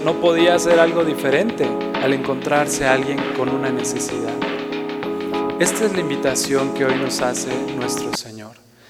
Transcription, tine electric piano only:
0.09 0.35 F#3 medium
0.09 0.36 A3 medium
0.09 0.37 C#4 medium
0.09 0.37 E4 medium
0.09 0.38 G#4 loud
0.37 0.95 F#3 medium
0.37 0.96 A3 medium
0.37 0.96 C#4 medium
0.37 0.96 E4 medium
0.37 0.97 G#4 loud
1.00 1.58 F#3 medium
1.00 1.58 A3 medium
1.00 1.59 C#4 medium
1.00 1.59 E4 medium
1.00 1.59 G#4 loud
1.61 2.48 F#3 loud
1.61 2.48 A3 medium
1.61 2.49 C#4 medium
1.61 2.49 E4 medium
1.61 2.49 G#4 loud
2.54 2.84 E3 loud
2.54 2.84 B3 medium
2.54 2.84 C#4 medium
2.54 2.84 D#4 medium
2.54 2.85 G#4 loud
2.87 3.44 E3 medium
2.87 3.45 B3 medium
2.87 3.45 C#4 medium
2.87 3.45 D#4 medium
2.87 3.46 G#4 loud
3.46 4.05 E3 loud
3.46 4.05 B3 medium
3.46 4.05 C#4 medium
3.46 4.06 D#4 medium
3.46 4.06 G#4 loud
4.10 4.67 E3 medium
4.10 4.68 B3 medium
4.10 4.68 C#4 medium
4.10 4.68 D#4 medium
4.10 4.69 G#4 loud
4.69 4.99 E3 medium
4.69 5.00 B3 medium
4.69 5.00 C#4 medium
4.69 5.00 D#4 medium
4.69 5.01 G#4 medium
5.03 5.30 F#3 medium
5.03 5.31 A3 medium
5.03 5.32 C#4 medium
5.03 5.32 E4 medium
5.03 5.33 G#4 loud
5.32 5.90 F#3 loud
5.32 5.91 A3 medium
5.32 5.91 C#4 loud
5.32 5.91 E4 medium
5.32 5.92 G#4 loud
5.95 6.53 F#3 medium
5.95 6.53 A3 medium
5.95 6.54 C#4 medium
5.95 6.54 E4 loud
5.95 6.54 G#4 loud
6.55 7.43 F#3 loud
6.55 7.43 A3 medium
6.55 7.43 C#4 medium
6.55 7.44 E4 medium
6.55 7.44 G#4 loud
7.48 7.78 E3 loud
7.48 7.78 B3 medium
7.48 7.79 C#4 medium
7.48 7.79 D#4 medium
7.48 7.79 G#4 loud
7.82 8.15 E3 medium
7.82 8.15 B3 medium
7.82 8.15 C#4 medium
7.82 8.15 D#4 medium
7.82 8.15 G#4 loud

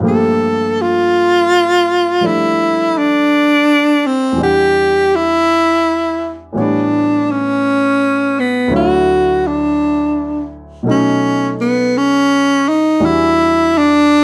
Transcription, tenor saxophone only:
0.08 0.83 A4 medium
0.82 2.28 F4 medium
2.27 3.00 E4 medium
2.98 4.08 D4 medium
4.07 4.40 C4 medium
4.43 5.17 G4 medium
5.15 6.39 E4 medium
6.60 7.33 D4 medium
7.31 8.41 C#4 medium
8.40 8.73 B3 medium
8.76 9.49 F#4 medium
9.47 10.51 D4 medium
10.91 11.55 C#4 medium
11.61 11.99 B3 medium
11.98 12.70 C#4 medium
12.69 13.07 D#4 medium
13.06 13.79 E4 medium
13.78 14.23 D4 medium

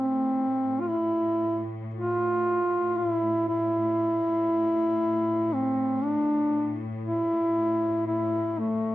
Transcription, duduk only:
0.00 0.82 C4 medium
0.80 0.90 F4 medium
0.89 1.67 E4 medium
1.94 2.99 F4 medium
2.98 3.48 E4 medium
3.49 5.55 E4 medium
5.53 6.04 C4 medium
6.03 6.78 D4 medium
7.06 8.04 E4 medium
8.07 8.61 E4 medium
8.59 8.95 A3 medium

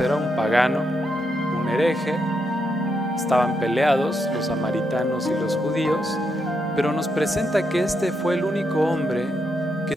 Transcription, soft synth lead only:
0.00 1.04 D#5 loud
1.03 1.65 C6 loud
1.64 2.88 A#5 loud
2.86 4.08 G5 loud
4.06 4.67 D5 loud
4.65 5.88 C5 loud
5.87 6.38 G#5 loud
6.38 6.47 G5 medium
6.46 7.05 F5 loud
7.04 8.27 D#5 medium
8.26 8.89 D5 loud
8.88 9.94 D#5 loud

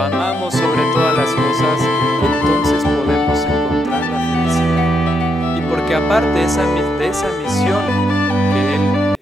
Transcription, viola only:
0.13 0.21 C4 soft
0.55 0.75 E4 soft
0.75 0.95 E4 soft
0.96 1.16 E4 soft
1.17 1.37 E4 soft
1.37 1.58 E4 soft
1.58 1.78 E4 soft
1.79 1.99 E4 soft
2.00 2.20 E4 soft
2.21 2.41 D4 soft
2.43 2.63 D4 soft
2.63 2.84 D4 soft
2.84 3.05 D4 soft
3.06 3.26 D4 soft
3.28 3.48 D4 soft
3.48 3.69 D4 soft
3.70 3.91 D4 soft
3.92 5.62 B3 soft
5.67 7.22 D4 soft
7.46 7.68 B3 soft
7.67 7.90 D4 soft
7.89 8.12 B3 soft
8.10 8.31 D4 soft
8.32 8.55 B3 soft
8.53 8.76 D4 soft
8.75 8.97 B3 soft
8.95 9.15 D4 soft

